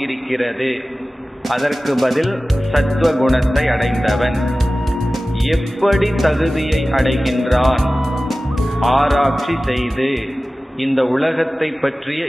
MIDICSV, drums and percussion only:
0, 0, Header, 1, 2, 480
1, 0, Start_track
1, 0, Tempo, 529568
1, 342, Time_signature, 4, 2, 24, 8
1, 10736, End_track
2, 0, Start_track
2, 0, Title_t, "Drums"
2, 1312, Note_on_c, 9, 38, 72
2, 1403, Note_off_c, 9, 38, 0
2, 1429, Note_on_c, 9, 38, 65
2, 1520, Note_off_c, 9, 38, 0
2, 1554, Note_on_c, 9, 38, 71
2, 1645, Note_off_c, 9, 38, 0
2, 1677, Note_on_c, 9, 38, 72
2, 1767, Note_off_c, 9, 38, 0
2, 1791, Note_on_c, 9, 38, 74
2, 1881, Note_off_c, 9, 38, 0
2, 1910, Note_on_c, 9, 38, 86
2, 2000, Note_off_c, 9, 38, 0
2, 2027, Note_on_c, 9, 45, 89
2, 2117, Note_off_c, 9, 45, 0
2, 2265, Note_on_c, 9, 36, 109
2, 2267, Note_on_c, 9, 42, 88
2, 2356, Note_off_c, 9, 36, 0
2, 2357, Note_off_c, 9, 42, 0
2, 2392, Note_on_c, 9, 42, 33
2, 2482, Note_off_c, 9, 42, 0
2, 2503, Note_on_c, 9, 42, 61
2, 2504, Note_on_c, 9, 36, 80
2, 2593, Note_off_c, 9, 42, 0
2, 2595, Note_off_c, 9, 36, 0
2, 2630, Note_on_c, 9, 42, 47
2, 2721, Note_off_c, 9, 42, 0
2, 2756, Note_on_c, 9, 38, 94
2, 2846, Note_off_c, 9, 38, 0
2, 2983, Note_on_c, 9, 36, 81
2, 2986, Note_on_c, 9, 42, 69
2, 3074, Note_off_c, 9, 36, 0
2, 3077, Note_off_c, 9, 42, 0
2, 3100, Note_on_c, 9, 42, 54
2, 3104, Note_on_c, 9, 36, 92
2, 3191, Note_off_c, 9, 42, 0
2, 3195, Note_off_c, 9, 36, 0
2, 3224, Note_on_c, 9, 36, 86
2, 3230, Note_on_c, 9, 42, 81
2, 3314, Note_off_c, 9, 36, 0
2, 3321, Note_off_c, 9, 42, 0
2, 3463, Note_on_c, 9, 42, 62
2, 3554, Note_off_c, 9, 42, 0
2, 3576, Note_on_c, 9, 42, 51
2, 3666, Note_off_c, 9, 42, 0
2, 3700, Note_on_c, 9, 38, 96
2, 3791, Note_off_c, 9, 38, 0
2, 3823, Note_on_c, 9, 42, 33
2, 3913, Note_off_c, 9, 42, 0
2, 3939, Note_on_c, 9, 42, 69
2, 3943, Note_on_c, 9, 38, 32
2, 4029, Note_off_c, 9, 42, 0
2, 4034, Note_off_c, 9, 38, 0
2, 4060, Note_on_c, 9, 42, 52
2, 4151, Note_off_c, 9, 42, 0
2, 4171, Note_on_c, 9, 42, 92
2, 4176, Note_on_c, 9, 36, 112
2, 4261, Note_off_c, 9, 42, 0
2, 4266, Note_off_c, 9, 36, 0
2, 4414, Note_on_c, 9, 42, 59
2, 4416, Note_on_c, 9, 36, 84
2, 4505, Note_off_c, 9, 42, 0
2, 4506, Note_off_c, 9, 36, 0
2, 4537, Note_on_c, 9, 42, 45
2, 4628, Note_off_c, 9, 42, 0
2, 4660, Note_on_c, 9, 38, 95
2, 4751, Note_off_c, 9, 38, 0
2, 4778, Note_on_c, 9, 42, 35
2, 4869, Note_off_c, 9, 42, 0
2, 4895, Note_on_c, 9, 36, 84
2, 4898, Note_on_c, 9, 42, 70
2, 4986, Note_off_c, 9, 36, 0
2, 4988, Note_off_c, 9, 42, 0
2, 5010, Note_on_c, 9, 42, 49
2, 5016, Note_on_c, 9, 36, 90
2, 5101, Note_off_c, 9, 42, 0
2, 5107, Note_off_c, 9, 36, 0
2, 5135, Note_on_c, 9, 42, 83
2, 5226, Note_off_c, 9, 42, 0
2, 5250, Note_on_c, 9, 42, 29
2, 5340, Note_off_c, 9, 42, 0
2, 5368, Note_on_c, 9, 42, 59
2, 5371, Note_on_c, 9, 36, 88
2, 5459, Note_off_c, 9, 42, 0
2, 5462, Note_off_c, 9, 36, 0
2, 5488, Note_on_c, 9, 42, 51
2, 5578, Note_off_c, 9, 42, 0
2, 5609, Note_on_c, 9, 38, 100
2, 5700, Note_off_c, 9, 38, 0
2, 5734, Note_on_c, 9, 42, 32
2, 5735, Note_on_c, 9, 38, 33
2, 5824, Note_off_c, 9, 42, 0
2, 5826, Note_off_c, 9, 38, 0
2, 5852, Note_on_c, 9, 46, 71
2, 5942, Note_off_c, 9, 46, 0
2, 5975, Note_on_c, 9, 42, 46
2, 6065, Note_off_c, 9, 42, 0
2, 6092, Note_on_c, 9, 42, 89
2, 6093, Note_on_c, 9, 36, 109
2, 6182, Note_off_c, 9, 42, 0
2, 6184, Note_off_c, 9, 36, 0
2, 6216, Note_on_c, 9, 42, 31
2, 6306, Note_off_c, 9, 42, 0
2, 6332, Note_on_c, 9, 42, 60
2, 6333, Note_on_c, 9, 36, 86
2, 6423, Note_off_c, 9, 42, 0
2, 6424, Note_off_c, 9, 36, 0
2, 6452, Note_on_c, 9, 42, 49
2, 6543, Note_off_c, 9, 42, 0
2, 6579, Note_on_c, 9, 38, 88
2, 6669, Note_off_c, 9, 38, 0
2, 6699, Note_on_c, 9, 42, 32
2, 6790, Note_off_c, 9, 42, 0
2, 6811, Note_on_c, 9, 42, 71
2, 6813, Note_on_c, 9, 36, 87
2, 6901, Note_off_c, 9, 42, 0
2, 6904, Note_off_c, 9, 36, 0
2, 6924, Note_on_c, 9, 42, 57
2, 6935, Note_on_c, 9, 36, 91
2, 7015, Note_off_c, 9, 42, 0
2, 7026, Note_off_c, 9, 36, 0
2, 7055, Note_on_c, 9, 36, 92
2, 7056, Note_on_c, 9, 42, 88
2, 7146, Note_off_c, 9, 36, 0
2, 7147, Note_off_c, 9, 42, 0
2, 7291, Note_on_c, 9, 42, 62
2, 7381, Note_off_c, 9, 42, 0
2, 7408, Note_on_c, 9, 42, 51
2, 7499, Note_off_c, 9, 42, 0
2, 7527, Note_on_c, 9, 38, 104
2, 7618, Note_off_c, 9, 38, 0
2, 7770, Note_on_c, 9, 46, 68
2, 7774, Note_on_c, 9, 36, 95
2, 7861, Note_off_c, 9, 46, 0
2, 7864, Note_off_c, 9, 36, 0
2, 7897, Note_on_c, 9, 42, 49
2, 7988, Note_off_c, 9, 42, 0
2, 8010, Note_on_c, 9, 42, 96
2, 8101, Note_off_c, 9, 42, 0
2, 8141, Note_on_c, 9, 42, 32
2, 8232, Note_off_c, 9, 42, 0
2, 8251, Note_on_c, 9, 42, 59
2, 8255, Note_on_c, 9, 36, 84
2, 8341, Note_off_c, 9, 42, 0
2, 8346, Note_off_c, 9, 36, 0
2, 8377, Note_on_c, 9, 42, 49
2, 8468, Note_off_c, 9, 42, 0
2, 8504, Note_on_c, 9, 38, 97
2, 8595, Note_off_c, 9, 38, 0
2, 8622, Note_on_c, 9, 42, 34
2, 8712, Note_off_c, 9, 42, 0
2, 8734, Note_on_c, 9, 42, 71
2, 8735, Note_on_c, 9, 36, 90
2, 8824, Note_off_c, 9, 42, 0
2, 8826, Note_off_c, 9, 36, 0
2, 8851, Note_on_c, 9, 42, 54
2, 8857, Note_on_c, 9, 36, 86
2, 8941, Note_off_c, 9, 42, 0
2, 8948, Note_off_c, 9, 36, 0
2, 8977, Note_on_c, 9, 36, 91
2, 8978, Note_on_c, 9, 42, 84
2, 9068, Note_off_c, 9, 36, 0
2, 9069, Note_off_c, 9, 42, 0
2, 9216, Note_on_c, 9, 36, 85
2, 9218, Note_on_c, 9, 42, 58
2, 9307, Note_off_c, 9, 36, 0
2, 9309, Note_off_c, 9, 42, 0
2, 9337, Note_on_c, 9, 42, 50
2, 9428, Note_off_c, 9, 42, 0
2, 9456, Note_on_c, 9, 38, 106
2, 9546, Note_off_c, 9, 38, 0
2, 9582, Note_on_c, 9, 42, 34
2, 9584, Note_on_c, 9, 38, 32
2, 9673, Note_off_c, 9, 42, 0
2, 9674, Note_off_c, 9, 38, 0
2, 9696, Note_on_c, 9, 46, 70
2, 9700, Note_on_c, 9, 38, 31
2, 9787, Note_off_c, 9, 46, 0
2, 9791, Note_off_c, 9, 38, 0
2, 9822, Note_on_c, 9, 42, 46
2, 9913, Note_off_c, 9, 42, 0
2, 10736, End_track
0, 0, End_of_file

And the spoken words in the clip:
இருக்கிறது? அதற்கு பதில் சத்துவ குணத்தை அடைந்தவன். எப்படி தகுதியை அடைகின்றான்? ஆராய்ச்சி செய்து இந்த உலகத்தை பற்றிய